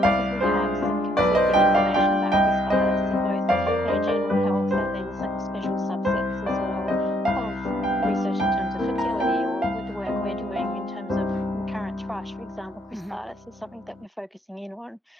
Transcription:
0.03 0.41 C2 medium
0.03 0.40 D5 medium
0.03 0.41 F5 medium
0.40 0.77 G#3 soft
0.40 0.78 D4 soft
0.40 0.78 F4 medium
0.40 0.78 G#4 medium
0.40 0.80 C5 medium
0.82 1.15 G#3 medium
0.82 1.15 D4 medium
0.82 1.15 F4 medium
1.17 1.55 B1 medium
1.17 1.35 B4 medium
1.17 1.36 D5 medium
1.35 1.55 C5 medium
1.35 1.53 D#5 loud
1.53 1.91 G3 soft
1.53 1.91 D4 soft
1.53 1.92 F4 soft
1.53 1.74 D#5 medium
1.53 1.75 G5 medium
1.75 1.94 D5 medium
1.75 1.95 F5 medium
1.94 2.30 G3 soft
1.94 2.30 D4 soft
1.94 2.30 F4 medium
1.94 2.30 D5 medium
1.94 2.30 G5 medium
2.32 2.71 C2 medium
2.32 2.69 D#5 medium
2.32 2.71 G5 medium
2.70 3.08 G3 soft
2.70 3.08 C4 soft
2.70 3.09 D#4 soft
2.70 3.46 C5 medium
2.70 3.49 D#5 medium
3.13 3.46 G3 soft
3.13 3.47 C4 soft
3.13 3.47 D#4 soft
3.49 3.87 F2 medium
3.49 3.65 D5 medium
3.49 3.68 F5 medium
3.67 3.87 A#4 soft
3.67 3.88 D5 medium
3.88 4.27 G#3 soft
3.88 4.27 D4 soft
3.88 4.09 C5 medium
3.88 4.09 D#5 medium
4.08 4.29 A#4 soft
4.08 4.29 D5 medium
4.30 4.71 G2 soft
4.30 4.69 G3 soft
4.30 4.69 D4 soft
4.30 4.69 G4 soft
4.30 4.72 B4 medium
4.71 5.17 C2 soft
4.71 5.59 G4 soft
4.71 5.62 C5 medium
5.19 5.59 G3 soft
5.19 5.59 C4 soft
5.19 5.59 D#4 soft
5.63 6.02 G3 soft
5.63 6.02 C4 soft
5.63 6.03 D#4 soft
6.05 6.47 C2 soft
6.05 6.47 C5 medium
6.46 6.84 G3 soft
6.46 6.85 C4 soft
6.46 6.85 D#4 soft
6.46 6.88 D5 medium
6.88 7.24 G3 soft
6.88 7.24 C4 soft
6.88 7.24 D#4 soft
6.88 7.27 D#5 medium
7.25 7.64 C2 medium
7.25 7.84 F5 medium
7.64 7.99 G3 soft
7.64 8.00 B3 soft
7.64 8.00 D4 soft
7.83 8.03 G5 medium
8.03 8.37 G3 soft
8.03 8.37 B3 soft
8.03 8.37 D4 soft
8.03 8.40 F5 medium
8.40 8.78 C2 soft
8.40 8.99 G5 medium
8.79 9.16 A#3 soft
8.79 9.17 C4 soft
8.79 9.17 E4 soft
8.98 9.20 A#5 medium
9.20 9.59 A#3 soft
9.20 9.59 C4 soft
9.20 9.59 E4 soft
9.20 9.62 G5 medium
9.62 10.08 C2 soft
9.62 10.08 F5 medium
10.07 10.55 G#3 soft
10.07 10.55 C4 soft
10.07 10.55 F4 soft
10.07 10.58 D#5 medium
10.56 11.07 G#3 soft
10.56 11.07 C4 soft
10.56 11.07 F4 soft
10.56 11.10 F5 soft
11.10 14.06 C2 soft
11.10 14.06 G2 soft
11.10 14.06 G3 soft
11.10 14.06 C4 soft
11.10 14.06 D#4 soft
11.10 14.06 G4 soft
11.10 14.06 C5 soft

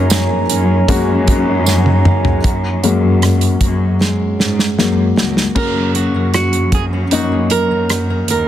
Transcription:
0.00 0.45 F#2 medium
0.00 2.44 F#2 medium
0.00 2.47 C#3 medium
0.00 0.41 G#3 medium
0.00 0.10 A#3 medium
0.00 0.42 A#3 medium
0.00 1.63 A#3 medium
0.00 0.42 C#4 medium
0.00 0.50 C#4 medium
0.00 2.40 D#4 medium
0.00 0.42 F#4 medium
0.00 0.89 F#4 medium
0.00 1.63 A#4 medium
0.00 2.41 C#5 medium
0.00 2.41 G#5 medium
0.00 2.40 A#5 medium
0.10 2.06 A#3 medium
0.10 snare loud
0.10 closed hi-hat medium
0.10 tambourine medium
0.50 0.86 F#2 medium
0.50 1.28 C#4 medium
0.50 closed hi-hat medium
0.88 2.40 F#2 loud
0.88 2.37 G#3 medium
0.88 2.37 A#3 medium
0.88 2.37 C#4 medium
0.88 1.67 F#4 medium
0.88 2.37 F#4 medium
0.88 kick medium
0.88 closed hi-hat medium
1.28 3.22 C#4 medium
1.28 kick medium
1.28 closed hi-hat medium
1.66 2.45 F#4 medium
1.66 snare soft
1.66 tambourine medium
1.86 high tom medium
2.05 2.84 A#3 medium
2.05 mid tom medium
2.25 floor tom medium
2.44 3.57 F#2 medium
2.44 5.54 F#2 medium
2.44 3.61 F#4 medium
2.44 kick loud
2.44 closed hi-hat medium
2.83 3.96 F#3 medium
2.83 3.96 G#3 soft
2.83 4.78 A#3 soft
2.83 3.97 A#3 medium
2.83 closed hi-hat medium
3.22 4.39 C#4 soft
3.22 cross-stick loud
3.22 closed hi-hat medium
3.41 closed hi-hat soft
3.61 4.15 F#2 medium
3.61 5.17 F#4 medium
3.61 kick medium
3.61 closed hi-hat medium
4.01 5.64 G#3 medium
4.01 snare soft
4.39 4.75 G#2 medium
4.39 6.14 C#4 soft
4.39 snare medium
4.59 snare medium
4.78 5.14 F#2 medium
4.78 5.13 F#3 soft
4.78 5.13 G#3 soft
4.78 5.75 A#3 soft
4.78 5.13 A#3 soft
4.78 snare medium
5.17 5.53 C#2 medium
5.17 5.95 F#4 medium
5.17 snare medium
5.37 snare medium
5.55 7.11 F#2 medium
5.55 6.10 F#2 medium
5.55 6.69 C#3 medium
5.55 7.04 A#3 medium
5.55 7.04 C#4 medium
5.55 7.04 F#4 medium
5.55 5.95 A#4 medium
5.55 kick medium
5.55 crash medium
5.76 7.31 A#3 soft
5.95 6.33 F#4 medium
5.95 closed hi-hat medium
6.14 8.25 F#2 medium
6.14 6.52 C#4 medium
6.34 6.70 F#4 medium
6.34 cross-stick medium
6.34 closed hi-hat medium
6.53 6.92 C#4 soft
6.53 closed hi-hat soft
6.72 7.50 F#4 medium
6.72 6.84 G#4 medium
6.72 kick medium
6.72 closed hi-hat medium
6.93 7.70 C#4 soft
7.11 8.47 F#2 medium
7.11 8.47 A#3 medium
7.11 8.47 C#4 medium
7.11 8.47 D#4 medium
7.11 7.51 F#4 medium
7.11 closed hi-hat medium
7.32 8.47 A#3 soft
7.50 7.90 F#4 medium
7.50 8.29 A#4 medium
7.50 closed hi-hat medium
7.71 8.09 C#4 soft
7.90 8.28 F#4 medium
7.90 cross-stick medium
7.90 closed hi-hat medium
8.10 8.47 C#4 soft
8.28 8.47 D#2 medium
8.28 8.47 F#4 medium
8.28 8.47 A#4 medium
8.28 closed hi-hat medium

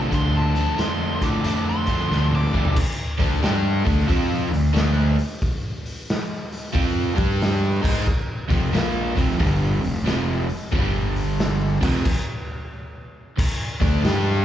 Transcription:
0.00 0.10 A3 medium
0.00 0.11 D4 medium
0.10 0.65 D2 medium
0.10 0.53 D3 medium
0.10 0.54 F3 medium
0.10 0.55 A3 medium
0.10 0.55 D4 loud
0.10 kick loud
0.10 closed hi-hat medium
0.14 0.34 C6 loud
0.37 0.78 A5 medium
0.54 0.76 D3 medium
0.54 0.76 F3 medium
0.54 0.77 A3 medium
0.54 0.77 D4 medium
0.54 closed hi-hat medium
0.77 1.12 F2 medium
0.77 1.20 D3 medium
0.77 1.21 F3 medium
0.77 1.21 A3 medium
0.77 1.21 D4 medium
0.77 1.21 C6 medium
0.77 snare loud
0.77 closed hi-hat medium
1.21 1.40 A2 medium
1.21 1.43 D3 medium
1.21 1.43 F3 medium
1.21 1.44 A3 medium
1.21 1.45 D4 medium
1.21 1.66 D6 medium
1.21 kick medium
1.21 closed hi-hat medium
1.44 1.97 F2 medium
1.44 1.86 D3 medium
1.44 1.86 F3 medium
1.44 1.87 A3 medium
1.44 1.88 D4 medium
1.44 closed hi-hat medium
1.69 2.32 C6 medium
1.87 2.09 D3 medium
1.87 2.10 F3 medium
1.87 2.10 A3 medium
1.87 2.10 D4 medium
1.87 kick medium
1.87 closed hi-hat medium
2.10 2.44 D2 medium
2.10 2.52 D3 medium
2.10 2.52 F3 medium
2.10 2.53 A3 medium
2.10 2.53 D4 medium
2.10 snare medium
2.32 2.77 D6 medium
2.32 mid tom medium
2.53 2.72 F2 medium
2.53 2.75 D3 medium
2.53 2.75 F3 medium
2.53 2.75 A3 medium
2.53 2.75 D4 medium
2.53 kick medium
2.65 floor tom medium
2.76 muted overdriven electric guitar stroke medium
2.76 muted fingered electric bass stroke soft
2.76 kick loud
2.76 crash loud
3.18 3.41 D2 loud
3.18 3.41 D3 medium
3.18 3.41 A3 loud
3.18 3.41 D4 medium
3.18 kick loud
3.18 open hi-hat medium
3.42 3.83 G2 medium
3.42 3.84 G3 medium
3.42 3.84 D4 medium
3.42 3.85 G4 medium
3.42 snare loud
3.42 open hi-hat medium
3.84 4.08 D2 medium
3.84 4.07 D3 medium
3.84 4.08 A3 loud
3.84 4.08 D4 loud
3.84 kick loud
3.84 open hi-hat medium
3.99 snare soft
4.08 4.49 F2 loud
4.08 4.50 F3 medium
4.08 4.50 C4 medium
4.08 4.51 F4 loud
4.08 kick loud
4.08 open hi-hat medium
4.33 snare soft
4.51 4.74 D2 medium
4.51 4.70 D3 medium
4.51 4.70 A3 medium
4.51 open hi-hat medium
4.73 5.15 D2 medium
4.73 5.16 D3 loud
4.73 5.16 A3 medium
4.73 5.16 D4 loud
4.73 snare loud
4.73 open hi-hat medium
5.19 open hi-hat medium
5.42 kick loud
5.42 open hi-hat medium
5.86 open hi-hat medium
6.09 snare loud
6.09 open hi-hat medium
6.52 open hi-hat medium
6.73 7.14 F2 loud
6.73 7.15 F3 loud
6.73 7.15 C4 loud
6.73 7.15 F4 loud
6.73 kick loud
6.73 open hi-hat medium
7.15 7.79 G2 loud
7.15 7.81 G3 loud
7.15 7.81 D4 medium
7.15 7.81 G4 loud
7.15 kick loud
7.19 open hi-hat medium
7.42 snare loud
7.42 open hi-hat medium
7.82 8.05 G#2 loud
7.82 8.05 G#3 medium
7.82 8.05 D#4 medium
7.82 8.05 G#4 loud
7.82 kick loud
7.82 crash loud
8.07 muted overdriven electric guitar stroke medium
8.07 muted fingered electric bass stroke soft
8.07 kick loud
8.49 8.71 F1 loud
8.49 8.71 F2 loud
8.49 8.72 C3 medium
8.49 8.72 F3 loud
8.49 kick loud
8.49 open hi-hat medium
8.72 9.12 A#1 medium
8.72 9.14 A#2 medium
8.72 9.14 F3 medium
8.72 9.15 A#3 loud
8.72 snare loud
8.72 open hi-hat medium
9.15 9.38 F1 medium
9.15 9.38 F2 medium
9.15 9.38 C3 medium
9.15 9.38 F3 loud
9.15 kick loud
9.15 open hi-hat medium
9.30 snare soft
9.38 9.80 G1 loud
9.38 9.80 G2 medium
9.38 9.81 D3 loud
9.38 9.81 G3 loud
9.38 kick loud
9.38 open hi-hat medium
9.81 10.04 F1 medium
9.81 10.00 F2 medium
9.81 10.00 C3 medium
9.81 open hi-hat medium
10.04 10.46 F1 medium
10.04 10.47 F2 loud
10.04 10.47 C3 loud
10.04 10.47 F3 loud
10.04 snare loud
10.04 open hi-hat medium
10.49 open hi-hat medium
10.71 11.78 G1 medium
10.71 11.80 G2 loud
10.71 11.80 D3 loud
10.71 11.81 G3 loud
10.71 kick loud
10.71 open hi-hat medium
11.16 open hi-hat medium
11.39 snare loud
11.39 open hi-hat medium
11.81 12.03 F1 medium
11.81 12.04 F2 medium
11.81 12.04 C3 medium
11.81 12.04 F3 loud
11.81 kick loud
11.81 crash medium
12.05 kick loud
12.05 crash loud
13.38 muted overdriven electric guitar stroke medium
13.38 muted fingered electric bass stroke soft
13.38 kick loud
13.38 crash loud
13.80 14.02 D2 loud
13.80 14.03 D3 medium
13.80 14.03 A3 loud
13.80 14.03 D4 loud
13.80 kick loud
13.80 open hi-hat medium
14.03 14.44 G2 medium
14.03 14.44 G3 medium
14.03 14.44 D4 medium
14.03 14.44 G4 loud
14.03 snare loud
14.03 open hi-hat medium

